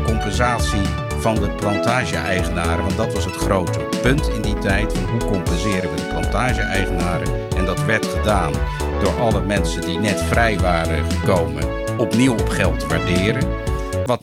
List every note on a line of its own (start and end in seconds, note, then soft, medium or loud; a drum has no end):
0.00 1.34 D3 medium
0.00 0.48 D4 medium
0.00 1.34 D4 medium
0.00 0.48 F#4 medium
0.00 1.32 F#4 medium
0.00 0.48 A4 medium
0.00 1.34 A4 medium
0.08 0.17 D2 medium
0.08 0.34 F#5 loud
0.08 0.18 D6 loud
0.08 kick medium
0.08 closed hi-hat medium
0.21 0.31 F#6 medium
0.34 0.43 D2 loud
0.34 0.44 F#3 medium
0.34 0.60 A5 loud
0.34 closed hi-hat medium
0.46 0.57 A3 medium
0.59 0.69 D2 medium
0.59 0.69 D4 medium
0.59 1.09 D5 loud
0.59 kick medium
0.59 closed hi-hat medium
0.72 0.82 D2 loud
0.72 0.82 F#4 medium
0.85 0.94 D2 loud
0.85 0.95 F#5 loud
0.85 snare loud
0.85 closed hi-hat medium
0.85 mid tom loud
0.98 1.08 A5 medium
0.98 mid tom medium
1.11 1.20 D2 loud
1.11 1.30 D4 medium
1.11 1.30 F#4 medium
1.11 1.30 A4 medium
1.11 1.37 D5 loud
1.11 1.21 D6 medium
1.11 closed hi-hat medium
1.23 1.33 F#6 loud
1.36 1.46 E2 loud
1.36 3.39 E3 medium
1.36 1.46 E3 medium
1.36 1.65 B3 medium
1.36 3.39 E4 medium
1.36 1.65 E4 medium
1.36 3.39 G#4 medium
1.36 1.65 G#4 medium
1.36 3.39 B4 medium
1.36 1.60 C#5 loud
1.36 kick loud
1.36 closed hi-hat medium
1.49 1.59 G#3 medium
1.62 1.71 E3 loud
1.62 1.72 B3 medium
1.62 2.12 E5 loud
1.62 closed hi-hat medium
1.75 2.43 B3 medium
1.75 1.85 E4 medium
1.75 2.43 E4 medium
1.75 2.43 G#4 medium
1.87 1.98 E5 medium
1.87 snare loud
1.87 closed hi-hat medium
2.00 2.10 E2 medium
2.00 2.10 G#5 medium
2.00 mid tom medium
2.13 2.23 E2 loud
2.13 2.40 E5 medium
2.13 2.23 B5 loud
2.13 closed hi-hat medium
2.26 2.36 E6 medium
2.39 2.48 E2 loud
2.39 2.49 E3 medium
2.39 2.50 D5 loud
2.39 kick loud
2.39 closed hi-hat medium
2.52 2.62 G#3 medium
2.64 2.74 E2 medium
2.64 2.74 B3 medium
2.64 3.23 B3 medium
2.64 3.23 E4 medium
2.64 3.23 G#4 medium
2.64 3.15 B4 loud
2.64 closed hi-hat medium
2.77 2.87 E2 medium
2.77 2.87 E4 medium
2.90 3.00 E2 loud
2.90 3.00 E5 loud
2.90 snare loud
2.90 closed hi-hat medium
2.90 mid tom loud
3.03 3.13 G#5 medium
3.03 mid tom medium
3.16 3.25 E2 loud
3.16 3.69 B4 loud
3.16 3.26 B5 medium
3.16 closed hi-hat medium
3.29 3.39 E6 loud
3.41 3.51 A1 loud
3.41 3.51 E3 medium
3.41 4.43 A3 medium
3.41 5.44 B3 medium
3.41 3.71 C#4 medium
3.41 4.43 C#4 medium
3.41 3.71 E4 medium
3.41 3.71 A4 medium
3.41 closed hi-hat medium
3.54 3.64 A3 medium
3.67 3.76 A2 loud
3.67 3.77 B3 medium
3.67 4.20 C#5 loud
3.67 closed hi-hat medium
3.80 3.90 C#4 medium
3.80 4.44 C#4 medium
3.80 4.43 E4 medium
3.80 4.44 A4 medium
3.93 4.03 E4 medium
3.93 snare loud
3.93 closed hi-hat medium
4.05 4.15 A1 loud
4.05 4.15 A4 medium
4.05 mid tom medium
4.18 4.28 A1 loud
4.18 4.28 B4 loud
4.18 4.91 B4 medium
4.18 kick medium
4.18 closed hi-hat medium
4.31 4.41 C#5 medium
4.44 4.53 E1 loud
4.44 5.45 E3 medium
4.44 4.54 F#3 medium
4.44 5.05 B3 medium
4.44 5.05 E4 medium
4.44 5.45 F#4 medium
4.44 5.05 G#4 medium
4.44 5.45 G#4 medium
4.44 kick medium
4.44 closed hi-hat medium
4.57 4.67 G#3 medium
4.69 4.79 E1 medium
4.69 4.80 B3 medium
4.69 kick medium
4.69 closed hi-hat medium
4.82 4.92 E1 loud
4.82 4.92 E4 medium
4.95 5.05 E1 loud
4.95 5.05 F#4 loud
4.95 5.41 B4 loud
4.95 snare loud
4.95 closed hi-hat medium
4.95 mid tom loud
5.08 5.18 G#4 medium
5.08 mid tom medium
5.21 5.30 E1 loud
5.21 5.40 B3 medium
5.21 5.40 E4 medium
5.21 5.40 G#4 loud
5.21 5.31 B4 medium
5.21 closed hi-hat medium
5.34 5.44 E5 loud
5.40 5.47 D5 medium
5.46 5.56 F#1 loud
5.46 7.50 A3 medium
5.46 5.76 C#4 medium
5.46 7.50 C#4 medium
5.46 5.76 F#4 medium
5.46 9.53 F#4 medium
5.46 5.76 A4 medium
5.46 5.99 C#5 loud
5.46 kick loud
5.46 closed hi-hat medium
5.46 crash loud
5.72 5.82 F#2 loud
5.72 closed hi-hat medium
5.85 6.53 C#4 medium
5.85 6.53 F#4 medium
5.85 6.53 A4 medium
5.98 6.48 F#5 loud
5.98 snare loud
5.98 closed hi-hat medium
6.11 6.20 F#1 loud
6.23 6.33 F#1 loud
6.23 kick medium
6.23 closed hi-hat medium
6.49 6.58 F#1 loud
6.49 6.97 F#5 loud
6.49 kick medium
6.49 closed hi-hat medium
6.75 6.84 F#1 loud
6.75 7.04 C#4 medium
6.75 7.04 F#4 medium
6.75 7.04 A4 medium
6.75 closed hi-hat medium
6.88 6.97 F#1 loud
7.00 7.10 F#1 loud
7.00 7.36 C#5 loud
7.00 snare loud
7.00 closed hi-hat medium
7.13 7.23 C#4 medium
7.13 7.23 F#4 medium
7.13 7.23 A4 medium
7.13 mid tom medium
7.26 7.35 F#1 loud
7.26 7.45 C#4 medium
7.26 7.45 F#4 medium
7.26 7.45 A4 medium
7.26 closed hi-hat medium
7.26 mid tom medium
7.52 7.61 D2 loud
7.52 9.55 D3 medium
7.52 7.81 D4 medium
7.52 9.55 D4 medium
7.52 7.81 F#4 medium
7.52 7.81 A4 medium
7.52 9.55 A4 medium
7.52 8.04 D5 loud
7.52 kick loud
7.52 closed hi-hat medium
7.77 7.87 D3 loud
7.77 closed hi-hat medium
7.90 8.58 D4 medium
7.90 8.58 F#4 medium
7.90 8.58 A4 medium
8.03 8.29 C#5 loud
8.03 snare loud
8.03 closed hi-hat medium
8.16 8.25 D2 loud
8.28 8.38 D2 medium
8.28 8.53 B4 medium
8.28 kick medium
8.28 closed hi-hat medium
8.54 8.64 D2 loud
8.54 8.94 B4 loud
8.54 kick medium
8.54 closed hi-hat medium
8.80 8.89 D2 medium
8.80 9.09 D4 medium
8.80 9.09 F#4 medium
8.80 9.09 A4 medium
8.80 closed hi-hat medium
8.93 9.02 D2 loud
8.93 9.06 C#5 medium
9.05 9.15 D2 loud
9.05 9.53 A4 loud
9.05 snare loud
9.05 closed hi-hat medium
9.18 9.28 D4 medium
9.18 9.28 F#4 medium
9.18 9.28 A4 medium
9.18 mid tom medium
9.31 9.40 D2 loud
9.31 9.51 D4 medium
9.31 9.51 F#4 medium
9.31 9.51 A4 medium
9.31 kick medium
9.31 closed hi-hat medium
9.31 mid tom medium
9.57 9.66 E2 loud
9.57 11.60 E3 medium
9.57 9.86 B3 medium
9.57 11.60 E4 medium
9.57 9.86 E4 medium
9.57 11.60 G#4 medium
9.57 9.86 G#4 medium
9.57 11.60 B4 medium
9.57 10.10 B4 loud
9.57 kick loud
9.57 closed hi-hat medium
9.82 9.92 E3 loud
9.82 closed hi-hat medium
9.95 10.63 B3 medium
9.95 10.63 E4 medium
9.95 10.63 G#4 medium
10.08 10.58 E5 loud
10.08 snare loud
10.08 closed hi-hat medium
10.21 10.30 E2 medium
10.33 10.43 E2 loud
10.33 kick medium
10.33 closed hi-hat medium
10.59 10.69 E2 loud
10.59 11.12 E5 loud
10.59 kick medium
10.59 closed hi-hat medium
10.85 10.94 E2 medium
10.85 11.14 B3 medium
10.85 11.14 E4 medium
10.85 11.14 G#4 medium
10.85 closed hi-hat medium
10.98 11.07 E2 medium
11.11 11.20 E2 medium
11.11 11.46 B4 loud
11.11 snare loud
11.11 closed hi-hat medium
11.23 11.33 B3 medium
11.23 11.33 E4 medium
11.23 11.33 G#4 medium
11.23 mid tom loud
11.36 11.46 E2 loud
11.36 11.56 B3 medium
11.36 11.56 E4 medium
11.36 11.56 G#4 medium
11.36 closed hi-hat medium
11.36 mid tom medium
11.62 11.71 A1 loud
11.62 14.06 A3 medium
11.62 13.65 B3 medium
11.62 11.91 C#4 medium
11.62 14.06 C#4 medium
11.62 11.91 E4 medium
11.62 11.91 A4 medium
11.62 12.10 C#5 loud
11.62 kick loud
11.62 closed hi-hat medium
11.87 11.97 A2 loud
11.87 closed hi-hat medium
12.00 12.69 C#4 medium
12.00 12.69 E4 medium
12.00 12.69 A4 medium
12.13 12.40 B4 loud
12.13 snare loud
12.13 closed hi-hat medium
12.26 12.35 A1 loud
12.39 12.48 A1 loud
12.39 12.65 A4 medium
12.39 kick medium
12.39 closed hi-hat medium
12.39 cowbell medium
12.52 mid tom loud
12.64 12.74 A1 loud
12.64 12.91 C#5 loud
12.64 kick medium
12.64 closed hi-hat medium
12.90 12.99 A1 loud
12.90 13.19 C#4 medium
12.90 13.19 E4 medium
12.90 13.19 A4 medium
12.90 13.38 E5 loud
12.90 closed hi-hat medium
12.90 cowbell medium
13.03 13.12 A1 loud
13.16 13.25 A1 loud
13.16 snare loud
13.16 closed hi-hat medium
13.29 13.38 C#4 medium
13.29 13.38 E4 medium
13.29 13.38 A4 medium
13.29 mid tom medium
13.41 13.51 A1 loud
13.41 13.61 C#4 medium
13.41 13.61 E4 medium
13.41 13.61 A4 medium
13.41 14.06 C#5 loud
13.41 kick medium
13.41 closed hi-hat medium
13.41 mid tom medium
13.67 13.76 F#1 loud
13.67 13.96 C#4 medium
13.67 14.06 F#4 medium
13.67 13.96 F#4 medium
13.67 13.96 A4 medium
13.67 kick loud
13.67 closed hi-hat medium
13.93 14.02 F#2 loud
13.93 closed hi-hat medium